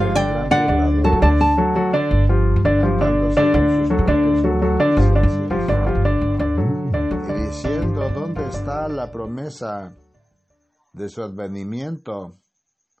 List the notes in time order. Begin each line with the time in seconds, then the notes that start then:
Already playing: G1 F3 F4 G4 F5
0.15 D3 D4 D5 G5
0.51 D3 D4 D5 F#5
0.68 D2 D3 D4 D5
1.04 F#3 F#4 A4 A5
1.12 D3
1.22 D2 D3 D4 D5 A5
1.41 A5
1.58 F#3 F#4 A4
1.75 F#3 F#4 A4
1.93 D3 D4 D5
2.11 G1
2.29 F3 F4 G4
2.56 G2
2.65 G1 D3 D4 D5
2.83 F3 F4 G4
3.01 D3 D4 D5
3.37 D3 D4 D5
3.54 D2 D3 D4 D5
3.90 F#3 F#4 A4
3.99 D3
4.07 D2 D3 D4 D5
4.44 F#3 F#4 A4
4.62 F#3 F#4 A4
4.80 D3 D4 D5
4.97 G1 F3 F4 G4
5.15 D3 D4 D5
5.23 G2
5.50 G1 F3 F4 G4
5.68 G1 D3 D4 D5
5.86 F3 F4 G4
5.95 G1
6.05 D3 D4 D5
6.21 G1
6.39 D2 D3 D4 D5
6.57 F#3 F#4 A4
6.66 D3
6.93 D2 D3 D4 D5
7.11 D2 F#3 F#4 A4
7.29 D3 D4 D5
7.38 D2
7.64 A1 D3 D4 D5
7.82 G1 F3 F4 G4
8.00 D3 D4 D5
8.08 G2
8.35 G1 F3 F4 G4
8.53 G1 D3 D4 D5
8.71 F3 F4 G4
8.80 G1
8.89 D3 D4 D5
9.06 C2
9.24 D2 D3 D4 D5
9.43 F#3 F#4 A4
9.51 D3
9.78 D2 D3 D4 D5
9.95 D2 F#3 F#4 A4
10.13 A2 D3 D4 D5
10.31 F#2
10.49 D2 D3 D4 D5